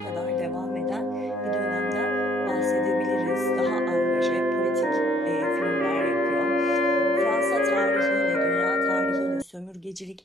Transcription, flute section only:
\new Staff \with { instrumentName = "Flute section" } { \time 12/8 \key aes \major \tempo 4. = 51 c''4. ees''8 ees''8 des''8 c''2. | bes'4. des''2. ees''8 ees''8 des''8 | }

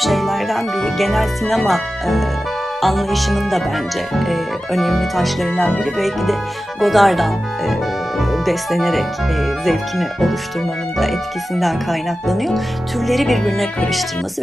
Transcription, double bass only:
\new Staff \with { instrumentName = "Double bass" } { \clef bass \time 4/4 \key fis \minor \tempo 4 = 118 fis,,8 r4 fis,,8 b,,8 r8 fis,,8 b,,8 | cis,8 r4 cis,8 cis,8 r8 gis,,8 r8 | fis,,8 r4 cis,8 fis,,8 r8 fis,,8 fis,,8 | gis,,8 r4 gis,,8 a,,8 r8 e,,8 r8 |
b,,8 r4 fis,,8 cis,8 r8 gis,,8 r8 | fis,,8 r4 cis,8 r4 fis,,8 r8 | \key a \major a,,8 e,,4. a,,8 r8 e,,8 r8 | }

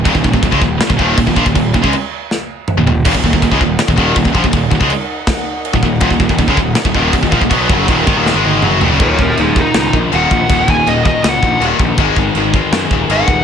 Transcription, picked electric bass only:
\new Staff \with { instrumentName = "Picked electric bass" } { \clef bass \time 4/4 \key ees \minor \tempo 4 = 161 ees,,16 ees,,16 ees,,16 ees,,16 ees,,16 des,16 ees,,8 r16 ees,,16 ees,,8 ees,,16 ees,,16 bes,,16 ees,,16 | ees,,8 ees,,16 des,16 r2 r16 ees,,16 ees,,8 | ees,,16 ees,,16 ees,,16 ees,,16 ees,,16 des,16 ees,,8 r16 ees,,16 ees,,8 ees,,16 ees,,16 bes,,16 ees,,16 | ees,,8 ees,,16 des,16 r2 r16 ees,,16 ees,,8 |
ees,,16 ees,,16 ees,,16 ees,,16 ees,,16 des,16 ees,,8 r16 ees,,16 ees,,8 ees,,16 ees,,16 bes,,16 ees,,16 | ces,8 ges,,8 ees,,8 aes,,16 ees,,8 aes,,8. ges,,8 ees,,16 ges,,16 | ees,,8 ees,,8 ees,,4 des,8 bes,,8 ees,,8 bes,,8 | ees,,8 ees,,8 ees,,4 des,8 bes,,8 ees,,8 bes,,8 |
aes,,8 aes,,8 aes,,4 ges,8 ees,,8 aes,,8 ees,,8 | }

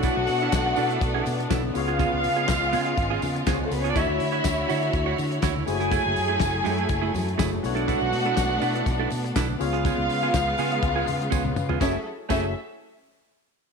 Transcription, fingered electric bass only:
\new Staff \with { instrumentName = "Fingered electric bass" } { \clef bass \time 4/4 \key fis \minor \tempo 4 = 122 r16 b,,16 b,8 b,,8 b,8 b,,8 b,8 b,,8 cis,8~ | cis,16 cis,16 cis8 cis,8 cis8 gis,,8 cis8 cis,8 cis,8 | d,16 d,16 d8 d,8 d8 d,8 d8 d,8 fis,,8~ | fis,,16 fis,,16 fis,8 fis,,8 fis,8 fis,,8 fis,8 fis,,8 b,,8~ |
b,,16 b,,16 b,8 b,,8 b,8 b,,8 b,8 b,,8 cis,8~ | cis,16 cis,16 cis8 cis,8 cis8 cis,8 cis8 cis,8 cis8 | fis,,16 r8. fis,,8 r2 r8 | }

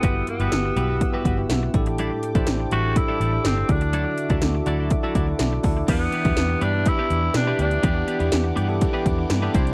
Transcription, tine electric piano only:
<<
  \new Staff \with { instrumentName = "Tine electric piano" } { \time 4/4 \key e \minor \tempo 4 = 123 << { r2. e''8 a''8 | r1 | r2 r8 a''8 e''4 | r1 |
r1 | } \\ { <b e' fis' g'>8 r16 <b e' fis' g'>8 r16 <b e' fis' g'>8 r16 <b e' fis' g'>16 r16 <b e' fis' g'>8 r16 <d' e' g' a'>8~ | <d' e' g' a'>8 r16 <d' e' g' c''>8 r16 <d' e' g' a'>8 r16 <d' e' g' a'>16 r16 <d' e' g' a'>8 r16 <d' e' fis' gis' a'>8~ | <d' e' fis' gis' a'>8 r16 <d' e' fis' a'>8 r16 <d' e' fis' a'>8 r16 <d' e' fis' a'>16 r16 <d' e' fis' a'>8 r16 <d' e' fis' a'>16 r16 | <d' e' g' b'>8 r16 <d' e' g' b'>8. r16 <d' e' g' b'>16 r16 <d' e' g' b'>8. r16 <d' e' g' b'>8 r16 |
<d' e' g' d''>8 r16 <d' e' g' b'>8. r16 <d' e' g' a'>16 r16 <d' e' g' b'>8. r16 <d' e' g' a'>16 <d' e' g' c''>8 | } >> }
  \new Staff \with { instrumentName = "Tine electric piano" } { \clef bass \time 4/4 \key e \minor g,4. r2 a,8~ | a,4 r2 r8 d8~ | d4 r2. | e4. r2 r8 |
e4. r2 c8 | }
>>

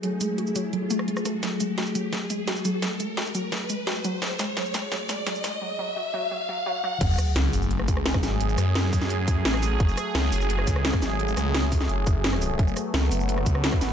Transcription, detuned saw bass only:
\new Staff \with { instrumentName = "Detuned saw bass" } { \clef bass \time 4/4 \key fis \minor \tempo 4 = 172 r1 | r1 | r1 | r1 |
r1 | fis,,8 r8 cis,8 fis,,4 cis,4 gis,,8~ | gis,,8 fis,2~ fis,8 a,,4 | fis,,8 r8 cis,8 fis,,4 cis,4 gis,,8~ |
gis,,8 cis,4. fis,,2 | fis,,8 r8 cis,8 fis,,4 cis,4 gis,,8 | }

